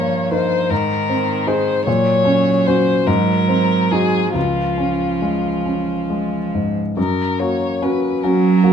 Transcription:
Already playing: grand piano G2 A#3, cello F3, violin C#5
0.31 grand piano D#4 A#4, violin C5
0.69 grand piano G#2, cello D#3, violin A#4
1.09 grand piano C4
1.47 grand piano D#4 G#4, violin C5
1.86 grand piano A#2, cello F#3, violin C#5
2.25 grand piano C#4
2.66 grand piano C#4 F#4, violin C5
3.07 grand piano G#2, cello F#3, violin A#4
3.49 grand piano C4
3.92 grand piano D#4 F#4, violin G#4
4.34 grand piano C#2, cello F3, violin F4
4.78 grand piano C#4
5.22 grand piano G#3
5.66 grand piano C#4
6.10 grand piano G#3
6.55 grand piano G#2
6.97 grand piano F#2, violin A#4
7.39 grand piano A#3 F#4, violin C#5
7.82 grand piano C#4 F#4, violin B4
8.21 cello F#3, grand piano C#4 F#4, violin A#4
8.64 grand piano A#3 F#4

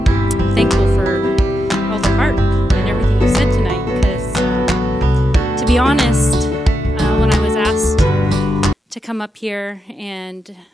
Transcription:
Already playing: steel-string acoustic guitar E3, five-string banjo C4
0.06 upright bass G1, five-string banjo E3 E4, steel-string acoustic guitar G3 C4 E4 G4, kick
0.39 upright bass G1, five-string banjo C4
0.57 steel-string acoustic guitar E3 G3 C4 E4 G4
0.71 upright bass F#1, five-string banjo G3, clap
1.06 upright bass G1, five-string banjo E4
1.23 steel-string acoustic guitar G3 C4 E4 G4
1.38 five-string banjo G3, kick
1.71 steel-string acoustic guitar G3 C4 E4 G4, five-string banjo C4, clap
2.04 upright bass G1, steel-string acoustic guitar G3 C4 E4 G4, five-string banjo E4, clap
2.37 upright bass F#1, five-string banjo C4
2.69 upright bass G1, five-string banjo D3 F#4, steel-string acoustic guitar F#3 B3 F#4 A4, kick
3.02 upright bass G1, five-string banjo B3
3.20 steel-string acoustic guitar D3 F#3 B3 F#4 A4
3.35 upright bass F#1, five-string banjo A3, clap
3.69 upright bass A1, five-string banjo F#4
3.87 steel-string acoustic guitar F#3 B3 F#4 A4
4.03 five-string banjo A3, kick
4.35 steel-string acoustic guitar F#3 B3 F#4 A4, five-string banjo B3, clap
4.68 upright bass A1, steel-string acoustic guitar F#3 B3 F#4 A4, five-string banjo F#4, clap
5.01 upright bass C2, five-string banjo B3
5.34 upright bass D2, five-string banjo D3 F#4, steel-string acoustic guitar A3 D4 F#4 A4, kick
5.67 upright bass D2, five-string banjo D4, tambourine
5.85 steel-string acoustic guitar D3 A3 D4 F#4 A4
6.00 upright bass C2, five-string banjo A3, clap
6.33 upright bass D2, five-string banjo F#4, tambourine
6.52 steel-string acoustic guitar D4 F#4 A4
6.66 five-string banjo A3, kick
6.85 upright bass D2
6.99 upright bass B1, steel-string acoustic guitar A3 D4 F#4 A4, five-string banjo D4, tambourine
7.18 upright bass C2
7.32 upright bass D2, steel-string acoustic guitar A3 D4 F#4 A4, five-string banjo F#4, clap
7.65 upright bass E2, five-string banjo D4, tambourine
7.83 upright bass D2
7.99 upright bass G1, steel-string acoustic guitar G2 D3 G3 D4 F#4 B4, five-string banjo D3, kick
8.31 upright bass G1, five-string banjo D4, tambourine
8.64 upright bass F#1, five-string banjo F#4, clap

